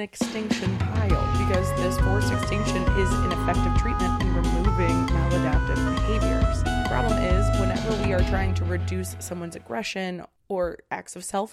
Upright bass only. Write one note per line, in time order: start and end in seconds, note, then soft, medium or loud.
1.10 1.47 E1 medium
1.54 1.92 F#1 medium
1.98 2.36 G#1 loud
2.43 2.80 F#1 medium
2.87 3.25 E1 loud
3.31 3.51 G#1 medium
3.54 3.76 F#1 medium
3.76 4.13 E1 medium
4.20 4.58 G#1 medium
4.64 5.02 A1 loud
5.08 5.46 C2 medium
5.53 5.91 B1 medium
5.97 6.35 A1 medium
6.41 6.79 E1 loud
6.86 7.24 F#1 medium
7.30 7.68 G#1 medium
7.75 8.12 F#1 medium
8.19 8.41 E1 medium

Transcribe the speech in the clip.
extinction pile because this forced extinction is an effective treatment in removing maladaptive behaviors. The problem is, whenever we are trying to reduce someone's aggression or acts of self